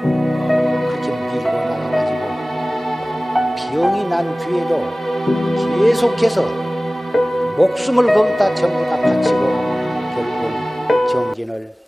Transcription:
Already playing: string section B3, grand piano D#5
0.03 grand piano B2 D#3 F#3, string section D#3 F#4 B4
0.49 grand piano D#5
1.45 grand piano E5
1.93 string section A4, grand piano D#5
3.35 grand piano F#5
3.83 string section E3 G4 B4, grand piano G5
5.27 grand piano E3 G3 B3
7.14 grand piano B4
7.63 string section D#3 B3 F#4 B4
8.08 grand piano D#5
9.03 grand piano B2 F#3 D#4 D#5
9.26 grand piano B4
9.50 string section A4
10.90 grand piano B4

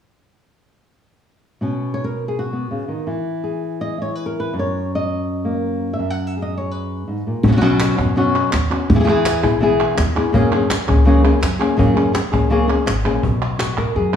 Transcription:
1.61 nylon-string guitar B2 B3 C#4 F#4
1.94 nylon-string guitar C#5
2.04 nylon-string guitar A#4
2.28 nylon-string guitar G#4
2.39 nylon-string guitar F#4
2.53 nylon-string guitar B3
2.71 nylon-string guitar C#3
2.88 nylon-string guitar D#3
3.07 nylon-string guitar E3
3.44 nylon-string guitar G#4
3.81 nylon-string guitar D#5
3.98 nylon-string guitar E4 C#5
4.15 nylon-string guitar B4
4.26 nylon-string guitar A#4
4.40 nylon-string guitar B4
4.53 nylon-string guitar F#2
4.59 nylon-string guitar C#5
4.95 nylon-string guitar D#5
5.45 nylon-string guitar A#3
5.93 nylon-string guitar E5
5.99 nylon-string guitar F#2
6.10 nylon-string guitar F#5
6.27 nylon-string guitar E5
6.37 nylon-string guitar G#4
6.42 nylon-string guitar D#5
6.57 nylon-string guitar C#5
6.71 nylon-string guitar B4
7.08 nylon-string guitar G#2
7.27 nylon-string guitar A#2
7.43 upright bass B1, muted nylon-string guitar stroke, cajon bass
7.48 nylon-string guitar F#3 B3 C#4 F#4
7.52 nylon-string guitar F#3 B3 C#4 F#4
7.56 nylon-string guitar F#3 B3 C#4 F#4
7.61 nylon-string guitar B2 F#3 B3 C#4 F#4
7.80 cajon slap, clap
7.97 upright bass F#2, nylon-string guitar B3 C#4 F#4, cajon bass, clap
8.16 nylon-string guitar B2 F#3 B3 C#4 F#4
8.35 clap
8.52 upright bass D#2, muted nylon-string guitar stroke, cajon slap, clap
8.70 nylon-string guitar B3 C#4 F#4, cajon slap, clap
8.89 upright bass E2, muted nylon-string guitar stroke, cajon bass
8.95 nylon-string guitar E3 B3 E4 G#4
8.99 nylon-string guitar E3 B3 E4 G#4
9.04 nylon-string guitar E3 B3 E4 G#4
9.08 nylon-string guitar E3 B3 E4 G#4, cajon slap
9.26 cajon slap, clap
9.43 upright bass B1, nylon-string guitar B3 E4 G#4, cajon bass, clap
9.60 nylon-string guitar E3 B3 E4 G#4, cajon slap
9.80 clap
9.97 upright bass E2, muted nylon-string guitar stroke, cajon slap, clap
10.16 nylon-string guitar B3 E4 G#4
10.32 upright bass F#2, nylon-string guitar C#3 F#3 A#3 C#4 G#4, cajon bass
10.52 nylon-string guitar A#3 C#4 G#4
10.70 muted nylon-string guitar stroke, cajon slap, clap
10.87 upright bass C#2, nylon-string guitar A#3 C#4 G#4, cajon bass, clap
11.05 nylon-string guitar C#3 F#3 A#3 C#4 G#4
11.24 nylon-string guitar A#3 C#4 G#4, clap
11.41 upright bass F#2, muted nylon-string guitar stroke, cajon bass, cajon slap, clap
11.59 nylon-string guitar A#3 C#4 G#4
11.77 upright bass F#2, nylon-string guitar C#3 F#3 A#3 C#4 G#4, cajon bass
11.95 nylon-string guitar A#3 C#4 G#4, cajon slap, clap
12.13 muted nylon-string guitar stroke, cajon slap, clap
12.32 upright bass C#2, nylon-string guitar A#3 C#4 G#4, cajon bass
12.50 nylon-string guitar C#3 F#3 A#3 C#4 G#4
12.68 nylon-string guitar A#3 C#4 G#4, clap
12.86 upright bass G#1, muted nylon-string guitar stroke, cajon slap, clap
13.05 upright bass A#1, nylon-string guitar A#3 C#4 G#4, cajon slap, clap
13.23 upright bass B1, nylon-string guitar B2, cajon bass
13.59 nylon-string guitar F#4, cajon slap, clap
13.78 nylon-string guitar A#4, cajon bass
13.96 upright bass F#2, nylon-string guitar F#2 G#4

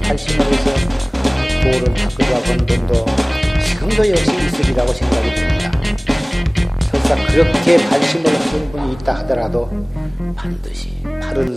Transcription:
Already playing: detuned saw bass F1
0.03 overdriven electric guitar G#3, closed hi-hat
0.17 detuned saw bass D#1, closed hi-hat
0.27 detuned saw bass D#1, overdriven electric guitar D#3, closed hi-hat
0.39 snare
0.52 detuned saw bass F1, overdriven electric guitar C4, snare, closed hi-hat
0.66 snare, closed hi-hat
0.76 detuned saw bass F1, overdriven electric guitar F3, kick, closed hi-hat
0.89 snare
0.99 closed hi-hat
1.13 detuned saw bass C2, snare
1.24 snare, closed hi-hat
1.37 overdriven electric guitar D#4
1.49 detuned saw bass F1, closed hi-hat
1.62 kick
1.72 detuned saw bass F1, overdriven electric guitar F3, closed hi-hat
1.86 detuned saw bass F1, kick
1.97 overdriven electric guitar G#3, closed hi-hat
2.10 detuned saw bass F1, closed hi-hat
2.21 detuned saw bass F1, overdriven electric guitar D#3, snare, open hi-hat
2.34 snare
2.45 detuned saw bass F1, overdriven electric guitar F3, closed hi-hat
2.59 kick
2.69 detuned saw bass F1, overdriven electric guitar F3, kick, closed hi-hat
2.94 kick, closed hi-hat
3.06 detuned saw bass C2, snare
3.18 snare, closed hi-hat
3.31 overdriven electric guitar D#4
3.43 detuned saw bass F1, kick, closed hi-hat
3.55 kick
3.65 overdriven electric guitar F3, closed hi-hat
3.80 detuned saw bass F1
3.90 overdriven electric guitar G#3, closed hi-hat
4.03 detuned saw bass F1, closed hi-hat
4.15 detuned saw bass F1, overdriven electric guitar D#3, closed hi-hat
4.28 snare
4.39 detuned saw bass F1, overdriven electric guitar F3, closed hi-hat
4.53 snare
4.63 detuned saw bass F1, overdriven electric guitar F3, kick, closed hi-hat
4.77 snare
4.87 closed hi-hat
5.01 detuned saw bass C2, snare
5.12 snare, closed hi-hat
5.24 overdriven electric guitar D#4
5.36 detuned saw bass F1, closed hi-hat
5.50 kick
5.60 detuned saw bass F1, overdriven electric guitar F3, closed hi-hat
5.73 detuned saw bass F1, kick
5.84 overdriven electric guitar G#3, closed hi-hat
5.97 detuned saw bass F1, closed hi-hat
6.08 detuned saw bass F1, overdriven electric guitar D#3, snare, open hi-hat
6.22 snare
6.32 detuned saw bass F1, overdriven electric guitar F3, closed hi-hat
6.46 kick
6.56 detuned saw bass F1, overdriven electric guitar F3, kick, closed hi-hat
6.81 kick, closed hi-hat
6.93 detuned saw bass C2, snare
7.05 snare, closed hi-hat
7.18 overdriven electric guitar D#4
7.29 detuned saw bass F1, kick, closed hi-hat
7.42 kick
7.54 overdriven electric guitar F3, snare, closed hi-hat
7.67 snare, closed hi-hat
7.77 overdriven electric guitar G#3, snare, closed hi-hat
7.91 snare, closed hi-hat
8.02 overdriven electric guitar D#3, snare, closed hi-hat
8.26 overdriven electric guitar F3, snare, closed hi-hat
8.33 snare, closed hi-hat
8.40 snare, closed hi-hat
8.45 snare, closed hi-hat
8.50 detuned saw bass F1, overdriven electric guitar F3, impact
9.12 overdriven electric guitar D#4
9.47 overdriven electric guitar F3
9.71 overdriven electric guitar G#3
9.96 overdriven electric guitar D#3
10.20 overdriven electric guitar F3
10.44 overdriven electric guitar F3
11.05 overdriven electric guitar D#4
11.40 overdriven electric guitar F3

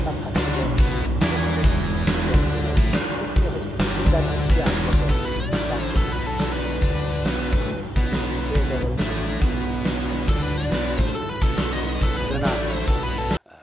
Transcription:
0.35 fingered electric bass D2, overdriven electric guitar D3 D4, snare, open hi-hat
0.62 fingered electric bass B1, overdriven electric guitar B2
0.77 fingered electric bass B1, overdriven electric guitar B2 B3, kick, open hi-hat
1.05 fingered electric bass B1, overdriven electric guitar B2
1.21 fingered electric bass E2, overdriven electric guitar E3 E4, snare, open hi-hat
1.63 fingered electric bass E1, overdriven electric guitar E2 E3, kick, open hi-hat
2.07 snare, open hi-hat
2.33 fingered electric bass D2, overdriven electric guitar D3 D4, kick
2.50 open hi-hat
2.77 fingered electric bass A1, overdriven electric guitar A2 A3, kick
2.93 snare, open hi-hat
3.36 kick, open hi-hat
3.79 fingered electric bass G1, overdriven electric guitar G2 G3, snare, open hi-hat
4.05 fingered electric bass D2, overdriven electric guitar D3 D4, kick
4.22 open hi-hat
4.49 fingered electric bass B1, overdriven electric guitar B2 B3, kick
4.65 fingered electric bass E1, overdriven electric guitar E2 E3, snare, open hi-hat
4.93 fingered electric bass D2, overdriven electric guitar D3 D4, kick
5.08 fingered electric bass B1, overdriven electric guitar B2 B3, lead electric guitar A4, kick, open hi-hat
5.25 lead electric guitar B4
5.35 fingered electric bass B1, overdriven electric guitar B2, open hi-hat
5.40 lead electric guitar D5
5.51 fingered electric bass A1, overdriven electric guitar A2 A3, snare, open hi-hat
5.80 lead electric guitar C5, open hi-hat
5.95 fingered electric bass B1, overdriven electric guitar B2 B3, lead electric guitar A4, kick, open hi-hat
6.12 lead electric guitar B4
6.23 lead electric guitar A4, open hi-hat
6.39 lead electric guitar A4, snare, open hi-hat
6.53 lead electric guitar B4
6.66 open hi-hat
6.81 fingered electric bass D2, overdriven electric guitar D3 D4, kick, open hi-hat
7.09 open hi-hat
7.25 fingered electric bass B1, overdriven electric guitar B2 B3, snare, open hi-hat
7.52 fingered electric bass A2, overdriven electric guitar A3 A4, kick, open hi-hat
7.69 muted overdriven electric guitar stroke, muted fingered electric bass stroke, open hi-hat
7.96 fingered electric bass B1, overdriven electric guitar B2 B3, kick, open hi-hat
8.12 snare, open hi-hat
8.40 open hi-hat
8.55 fingered electric bass B1, overdriven electric guitar B2 B3, kick, open hi-hat
8.82 fingered electric bass B1, overdriven electric guitar B2, open hi-hat
8.98 fingered electric bass A1, overdriven electric guitar A2 A3, snare, open hi-hat
9.26 open hi-hat
9.41 fingered electric bass B1, overdriven electric guitar B2 B3, kick, open hi-hat
9.69 open hi-hat
9.85 snare, open hi-hat
10.12 open hi-hat
10.27 fingered electric bass D2, overdriven electric guitar D3 D4, lead electric guitar A4, kick, open hi-hat
10.42 lead electric guitar B4
10.56 lead electric guitar D5, open hi-hat
10.71 fingered electric bass B1, overdriven electric guitar B2 B3, snare, open hi-hat
10.98 fingered electric bass A2, overdriven electric guitar A3 A4, lead electric guitar C5, kick, open hi-hat
11.13 lead electric guitar A4, muted overdriven electric guitar stroke, muted fingered electric bass stroke, open hi-hat
11.29 lead electric guitar B4
11.41 fingered electric bass B1, overdriven electric guitar B2 B3, lead electric guitar A4, kick, open hi-hat
11.57 lead electric guitar A4, snare, open hi-hat
11.73 lead electric guitar D#5
11.85 open hi-hat
12.01 fingered electric bass B1, overdriven electric guitar B2 B3, lead electric guitar A4, kick, open hi-hat
12.17 lead electric guitar B4
12.28 fingered electric bass B1, overdriven electric guitar B2, lead electric guitar D5, open hi-hat
12.43 fingered electric bass A1, overdriven electric guitar A2 A3, snare, open hi-hat
12.72 lead electric guitar C5, open hi-hat
12.87 fingered electric bass B1, overdriven electric guitar B2 B3, lead electric guitar A4, kick, open hi-hat
13.03 lead electric guitar B4
13.15 lead electric guitar A4, open hi-hat
13.30 lead electric guitar A4, snare, open hi-hat

